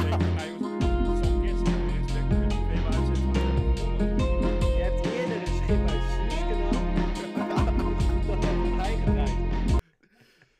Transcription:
0.00 0.35 F2 loud
0.00 0.55 G#3 medium
0.00 0.56 D#4 medium
0.00 0.57 F4 medium
0.20 snare loud
0.20 tambourine soft
0.39 closed hi-hat medium
0.39 tambourine medium
0.60 0.78 G#3 medium
0.60 0.79 D#4 medium
0.60 0.79 F4 medium
0.60 tambourine soft
0.80 2.04 F1 medium
0.80 0.99 G#3 medium
0.80 9.79 D#4 medium
0.80 1.01 D#4 medium
0.80 9.79 F4 medium
0.80 2.04 F4 loud
0.80 kick loud
0.80 closed hi-hat medium
0.80 tambourine soft
0.84 1.02 F4 medium
1.00 2.86 G#3 medium
1.04 2.88 D#4 medium
1.04 2.90 F4 medium
1.04 tambourine soft
1.23 kick medium
1.23 closed hi-hat medium
1.23 tambourine medium
1.48 tambourine soft
1.66 1.87 F3 medium
1.66 snare loud
1.66 closed hi-hat medium
1.66 tambourine medium
1.88 2.00 F4 medium
1.88 tambourine soft
2.08 2.94 F1 medium
2.08 closed hi-hat medium
2.08 tambourine medium
2.31 2.49 G#3 medium
2.31 kick medium
2.31 tambourine soft
2.50 3.31 G#4 medium
2.50 closed hi-hat medium
2.50 tambourine soft
2.75 snare soft
2.89 3.79 C2 medium
2.89 4.13 G#3 medium
2.89 4.15 D#4 medium
2.89 closed hi-hat medium
2.89 tambourine medium
2.97 4.17 F4 medium
3.15 closed hi-hat soft
3.15 tambourine soft
3.34 3.56 F3 medium
3.34 4.19 A#4 loud
3.34 snare loud
3.34 closed hi-hat medium
3.34 tambourine soft
3.57 3.69 F4 medium
3.57 kick medium
3.57 tambourine soft
3.77 5.00 F1 medium
3.77 closed hi-hat medium
3.77 tambourine medium
3.99 4.18 G#3 loud
3.99 tambourine soft
4.18 4.38 G#3 medium
4.18 4.39 D#4 medium
4.18 4.59 C5 loud
4.18 kick loud
4.18 closed hi-hat medium
4.18 tambourine soft
4.22 4.40 F4 medium
4.40 4.58 G#3 medium
4.40 4.59 D#4 medium
4.40 4.60 F4 medium
4.40 snare medium
4.40 tambourine soft
4.61 5.88 C5 loud
4.61 kick medium
4.61 closed hi-hat medium
4.61 tambourine medium
4.84 tambourine soft
5.04 5.25 F3 medium
5.04 snare loud
5.04 open hi-hat medium
5.04 tambourine soft
5.26 5.38 F4 medium
5.26 snare medium
5.26 tambourine soft
5.46 6.27 F1 medium
5.46 closed hi-hat medium
5.46 tambourine medium
5.68 5.87 G#3 loud
5.68 kick medium
5.68 tambourine soft
5.88 6.31 G#4 medium
5.88 closed hi-hat medium
5.88 tambourine soft
6.30 7.12 D#1 medium
6.30 7.11 F4 medium
6.30 closed hi-hat medium
6.30 tambourine medium
6.54 tambourine soft
6.71 6.94 F3 medium
6.71 7.32 G#3 medium
6.71 7.33 D#4 medium
6.71 closed hi-hat medium
6.71 tambourine soft
6.75 7.34 F4 medium
6.96 7.07 F4 medium
6.96 snare loud
6.96 tambourine soft
7.15 closed hi-hat medium
7.15 tambourine medium
7.37 7.54 G#3 medium
7.37 7.56 G#3 loud
7.37 7.55 D#4 medium
7.37 7.56 F4 loud
7.37 tambourine soft
7.56 8.80 F1 medium
7.56 7.76 G#3 medium
7.56 7.77 D#4 medium
7.56 7.78 F4 loud
7.56 kick loud
7.56 closed hi-hat medium
7.56 tambourine soft
7.77 9.62 G#3 medium
7.77 9.64 D#4 medium
7.77 tambourine soft
7.85 9.66 F4 medium
8.00 kick loud
8.00 closed hi-hat medium
8.00 tambourine medium
8.23 tambourine soft
8.42 8.63 F3 medium
8.42 snare loud
8.42 closed hi-hat medium
8.42 tambourine soft
8.65 8.76 F4 medium
8.65 tambourine soft
8.84 9.70 F1 medium
8.84 closed hi-hat medium
8.84 tambourine medium
9.07 9.25 G#3 loud
9.07 kick medium
9.07 tambourine soft
9.26 closed hi-hat medium
9.26 tambourine soft
9.51 snare soft
9.66 9.79 C2 medium
9.66 9.79 G#3 medium
9.66 kick medium
9.66 closed hi-hat medium
9.66 tambourine medium
9.70 9.79 D#4 medium
9.70 9.79 F4 medium

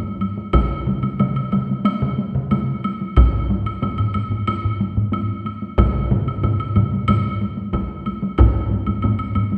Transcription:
0.21 taiko high soft
0.21 high woodblock soft
0.38 taiko high medium
0.53 taiko medium
0.53 taiko mid loud
0.53 taiko high medium
0.53 high woodblock medium
0.87 taiko mid medium
0.87 taiko high medium
1.03 taiko mid medium
1.03 taiko high medium
1.03 high woodblock soft
1.20 taiko mid medium
1.20 taiko high medium
1.20 high woodblock soft
1.36 high woodblock soft
1.52 taiko mid medium
1.52 taiko high medium
1.52 high woodblock soft
1.69 taiko high medium
1.85 taiko high medium
1.85 high woodblock medium
2.02 taiko mid loud
2.18 taiko high medium
2.35 taiko mid medium
2.35 taiko high medium
2.51 taiko mid medium
2.51 taiko high medium
2.51 high woodblock soft
2.84 taiko high medium
2.84 high woodblock soft
3.02 taiko high soft
3.17 taiko medium
3.17 taiko low-mid medium
3.17 taiko high medium
3.17 high woodblock medium
3.34 taiko low-mid medium
3.50 taiko low-mid medium
3.50 taiko high medium
3.66 taiko high soft
3.66 high woodblock soft
3.82 taiko low-mid medium
3.82 taiko high medium
3.82 high woodblock soft
3.98 taiko low-mid medium
3.98 high woodblock soft
4.14 taiko low-mid medium
4.14 taiko high medium
4.14 high woodblock soft
4.31 taiko low-mid medium
4.31 taiko high medium
4.47 taiko low-mid medium
4.47 taiko high medium
4.47 high woodblock medium
4.65 taiko low-mid medium
4.80 taiko low-mid medium
4.80 taiko high medium
4.97 taiko low-mid medium
4.97 taiko high soft
5.12 taiko high medium
5.12 high woodblock soft
5.45 taiko high soft
5.45 high woodblock soft
5.62 taiko high soft
5.78 taiko loud
5.78 taiko low-mid medium
5.78 taiko mid medium
5.78 taiko high medium
5.78 high woodblock medium
5.95 taiko low-mid medium
5.95 taiko mid medium
6.11 taiko low-mid medium
6.11 taiko mid loud
6.11 taiko high soft
6.27 taiko high medium
6.27 high woodblock soft
6.43 taiko low-mid medium
6.43 taiko mid medium
6.43 taiko high medium
6.43 high woodblock soft
6.60 high woodblock soft
6.76 taiko low-mid medium
6.76 taiko mid medium
6.76 taiko high medium
6.76 high woodblock soft
6.93 taiko high soft
7.08 taiko low-mid medium
7.08 taiko mid medium
7.08 taiko high medium
7.08 high woodblock medium
7.41 taiko high medium
7.57 taiko high soft
7.73 taiko medium
7.73 taiko high medium
7.73 high woodblock soft
8.06 taiko high medium
8.06 high woodblock soft
8.22 taiko high medium
8.38 taiko medium
8.38 taiko low-mid loud
8.38 taiko high medium
8.38 high woodblock medium
8.71 taiko low-mid medium
8.71 taiko high medium
8.86 taiko low-mid medium
8.86 taiko high medium
8.86 high woodblock soft
9.02 taiko low-mid medium
9.02 taiko high medium
9.02 high woodblock soft
9.19 high woodblock soft
9.35 taiko low-mid medium
9.35 taiko high medium
9.35 high woodblock soft
9.52 taiko high soft

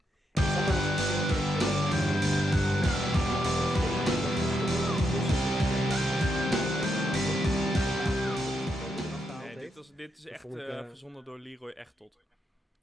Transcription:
0.37 0.56 G1 medium
0.37 1.28 G2 medium
0.37 1.28 D3 medium
0.37 1.29 G3 medium
0.37 2.83 B3 medium
0.37 2.83 D4 loud
0.37 2.86 G4 loud
0.37 0.69 G5 medium
0.37 kick loud
0.37 crash medium
0.67 0.87 G1 medium
0.67 1.31 F#5 loud
0.67 kick medium
0.67 crash medium
0.98 1.17 G1 medium
0.98 2.20 B3 medium
0.98 crash medium
1.29 1.49 G1 medium
1.29 2.82 G2 medium
1.29 2.82 D3 medium
1.29 2.84 G3 medium
1.29 1.62 E5 medium
1.29 kick medium
1.29 crash medium
1.60 1.80 G1 medium
1.60 1.93 D5 medium
1.60 snare loud
1.60 crash medium
1.91 2.10 E2 medium
1.91 2.52 G5 loud
1.91 crash medium
2.22 2.41 D2 medium
2.22 2.83 B3 medium
2.22 crash medium
2.52 2.72 G1 medium
2.52 2.83 F#3 medium
2.52 2.84 F#5 medium
2.52 kick medium
2.52 crash medium
2.82 3.03 E1 medium
2.82 3.73 E2 medium
2.82 3.74 B2 medium
2.82 3.74 E3 medium
2.82 3.14 G3 medium
2.82 5.30 G3 medium
2.82 5.29 B3 medium
2.82 5.31 G4 medium
2.82 3.15 E5 loud
2.82 kick loud
2.82 crash medium
3.14 3.33 E1 medium
3.14 3.76 G3 medium
3.14 3.75 D5 loud
3.14 kick medium
3.14 crash medium
3.30 snare soft
3.44 3.64 E1 medium
3.44 4.67 B3 medium
3.44 crash medium
3.75 3.95 E1 loud
3.75 5.28 E2 medium
3.75 5.28 B2 medium
3.75 5.27 E3 medium
3.75 4.06 G3 medium
3.75 4.07 B4 medium
3.75 kick medium
3.75 crash medium
4.06 4.25 G1 loud
4.06 4.37 G3 medium
4.06 4.95 E5 medium
4.06 snare loud
4.06 crash medium
4.37 4.56 E2 medium
4.37 4.98 G3 medium
4.37 crash soft
4.67 4.87 E1 medium
4.67 5.30 B3 medium
4.67 crash medium
4.98 5.18 B1 loud
4.98 5.29 G3 medium
4.98 kick medium
4.98 crash medium
5.29 5.48 C2 loud
5.29 6.22 C3 medium
5.29 7.74 D#3 medium
5.29 5.59 G3 medium
5.29 6.22 G3 medium
5.29 6.20 C4 medium
5.29 7.77 G4 loud
5.29 kick loud
5.29 crash medium
5.60 5.79 C2 medium
5.60 6.21 G3 medium
5.60 kick medium
5.60 crash medium
5.89 6.09 C2 medium
5.89 7.13 C4 medium
5.89 6.52 G5 medium
5.89 crash medium
6.21 6.40 C2 medium
6.21 7.73 C3 medium
6.21 6.52 G3 medium
6.21 7.74 G3 medium
6.21 7.75 C4 medium
6.21 kick medium
6.21 crash medium
6.51 6.70 C2 loud
6.51 6.81 G3 medium
6.51 6.81 F#5 medium
6.51 snare loud
6.51 crash medium
6.82 7.02 A2 medium
6.82 7.43 G3 medium
6.82 7.15 G5 medium
6.82 crash medium
7.13 7.32 G1 medium
7.13 8.36 C4 medium
7.13 7.45 B5 loud
7.13 crash medium
7.44 7.64 C2 medium
7.44 7.74 G3 medium
7.44 7.77 A5 medium
7.44 kick medium
7.44 crash medium
7.74 7.94 C2 medium
7.74 8.65 C3 medium
7.74 10.20 D#3 medium
7.74 8.65 G3 medium
7.74 8.05 G3 medium
7.74 8.66 C4 medium
7.74 10.21 G4 loud
7.74 8.33 G5 medium
7.74 kick loud
7.74 crash medium
8.05 8.25 C2 medium
8.05 8.66 G3 medium
8.05 kick medium
8.05 crash medium
8.37 8.56 C2 medium
8.37 9.59 C4 medium
8.37 crash medium
8.67 8.86 C2 medium
8.67 10.20 C3 medium
8.67 8.97 G3 medium
8.67 10.20 G3 medium
8.67 10.19 C4 medium
8.67 kick medium
8.67 crash medium
8.98 9.17 D#2 medium
8.98 9.28 G3 medium
8.98 snare loud
8.98 crash medium
9.29 9.48 C3 medium
9.29 9.90 G3 medium
9.29 crash soft
9.60 9.79 C2 medium
9.60 10.22 C4 medium
9.60 crash medium
9.91 10.10 C2 medium
9.91 10.22 G3 medium
9.91 kick medium
9.91 crash medium

